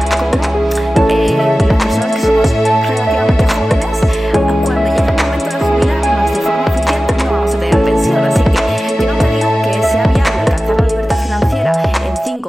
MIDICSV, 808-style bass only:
0, 0, Header, 1, 2, 480
1, 0, Start_track
1, 0, Key_signature, 4, "minor"
1, 0, Tempo, 422535
1, 1093, Time_signature, 4, 2, 24, 8
1, 14043, End_track
2, 0, Start_track
2, 0, Title_t, "808-style bass"
2, 0, Program_c, 0, 38
2, 0, Note_on_c, 0, 37, 108
2, 355, Note_off_c, 0, 37, 0
2, 374, Note_on_c, 0, 37, 110
2, 733, Note_on_c, 0, 36, 104
2, 750, Note_off_c, 0, 37, 0
2, 1075, Note_off_c, 0, 36, 0
2, 1094, Note_on_c, 0, 33, 105
2, 1453, Note_on_c, 0, 49, 101
2, 1470, Note_off_c, 0, 33, 0
2, 1795, Note_off_c, 0, 49, 0
2, 1815, Note_on_c, 0, 33, 109
2, 1929, Note_off_c, 0, 33, 0
2, 1934, Note_on_c, 0, 33, 108
2, 2173, Note_on_c, 0, 45, 103
2, 2190, Note_off_c, 0, 33, 0
2, 2287, Note_off_c, 0, 45, 0
2, 2533, Note_on_c, 0, 33, 106
2, 2764, Note_off_c, 0, 33, 0
2, 2773, Note_on_c, 0, 45, 110
2, 3493, Note_on_c, 0, 37, 100
2, 3510, Note_off_c, 0, 45, 0
2, 3613, Note_on_c, 0, 45, 99
2, 3630, Note_off_c, 0, 37, 0
2, 3727, Note_off_c, 0, 45, 0
2, 3735, Note_on_c, 0, 33, 106
2, 3849, Note_off_c, 0, 33, 0
2, 3854, Note_on_c, 0, 33, 114
2, 4093, Note_on_c, 0, 45, 102
2, 4110, Note_off_c, 0, 33, 0
2, 4207, Note_off_c, 0, 45, 0
2, 4214, Note_on_c, 0, 33, 108
2, 4559, Note_off_c, 0, 33, 0
2, 4573, Note_on_c, 0, 33, 104
2, 4919, Note_off_c, 0, 33, 0
2, 4933, Note_on_c, 0, 37, 114
2, 5625, Note_off_c, 0, 37, 0
2, 5655, Note_on_c, 0, 37, 106
2, 5769, Note_off_c, 0, 37, 0
2, 5774, Note_on_c, 0, 37, 105
2, 6119, Note_off_c, 0, 37, 0
2, 6374, Note_on_c, 0, 37, 107
2, 6604, Note_off_c, 0, 37, 0
2, 6613, Note_on_c, 0, 37, 106
2, 7189, Note_off_c, 0, 37, 0
2, 7574, Note_on_c, 0, 37, 107
2, 8035, Note_off_c, 0, 37, 0
2, 8054, Note_on_c, 0, 37, 110
2, 8413, Note_on_c, 0, 36, 105
2, 8430, Note_off_c, 0, 37, 0
2, 8755, Note_off_c, 0, 36, 0
2, 8773, Note_on_c, 0, 33, 109
2, 9133, Note_on_c, 0, 49, 100
2, 9150, Note_off_c, 0, 33, 0
2, 9475, Note_off_c, 0, 49, 0
2, 9494, Note_on_c, 0, 33, 107
2, 9609, Note_off_c, 0, 33, 0
2, 9614, Note_on_c, 0, 33, 109
2, 9854, Note_on_c, 0, 45, 97
2, 9871, Note_off_c, 0, 33, 0
2, 9967, Note_off_c, 0, 45, 0
2, 10213, Note_on_c, 0, 33, 109
2, 10444, Note_off_c, 0, 33, 0
2, 10453, Note_on_c, 0, 45, 105
2, 11173, Note_on_c, 0, 37, 104
2, 11190, Note_off_c, 0, 45, 0
2, 11294, Note_on_c, 0, 45, 97
2, 11311, Note_off_c, 0, 37, 0
2, 11407, Note_off_c, 0, 45, 0
2, 11414, Note_on_c, 0, 33, 106
2, 11529, Note_off_c, 0, 33, 0
2, 11534, Note_on_c, 0, 33, 112
2, 11774, Note_on_c, 0, 45, 99
2, 11791, Note_off_c, 0, 33, 0
2, 11888, Note_off_c, 0, 45, 0
2, 11894, Note_on_c, 0, 33, 108
2, 12239, Note_off_c, 0, 33, 0
2, 12253, Note_on_c, 0, 33, 103
2, 12599, Note_off_c, 0, 33, 0
2, 12613, Note_on_c, 0, 37, 109
2, 12959, Note_off_c, 0, 37, 0
2, 12974, Note_on_c, 0, 44, 104
2, 13214, Note_on_c, 0, 52, 98
2, 13231, Note_off_c, 0, 44, 0
2, 13442, Note_off_c, 0, 52, 0
2, 13454, Note_on_c, 0, 37, 103
2, 13799, Note_off_c, 0, 37, 0
2, 14043, End_track
0, 0, End_of_file